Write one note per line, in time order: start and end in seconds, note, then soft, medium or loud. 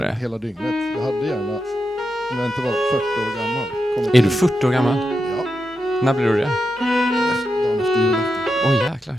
0.58 0.91 D#4 medium
0.94 1.29 G#4 medium
1.28 1.63 F#4 medium
1.64 1.97 G#4 medium
1.98 2.33 A#4 medium
2.32 2.67 B4 medium
2.67 3.00 G#4 medium
2.67 3.02 C#5 medium
3.02 3.37 B4 medium
3.37 3.72 A#4 medium
3.73 4.07 G#4 medium
4.08 4.42 F#4 medium
4.41 4.76 G#4 medium
4.77 5.09 C#3 medium
4.77 5.11 C#4 medium
5.11 5.45 F#4 medium
5.45 5.79 E4 medium
5.79 6.12 F#4 medium
6.13 6.46 G#4 medium
6.46 6.79 A#4 medium
6.79 7.10 B3 medium
6.79 7.12 B4 medium
7.13 7.46 A#4 medium
7.48 7.80 G#4 medium
7.81 8.13 F#4 loud
8.13 8.47 E4 medium
8.47 8.80 C#5 medium
8.80 8.88 B4 medium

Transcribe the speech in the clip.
det. Hela dygnet. Jag hade gärna, om jag inte var 40 år gammal, kommit Är in. du 40 år gammal? Ja, När blir du det? efter, dagen efter julafton. Oj jäklar,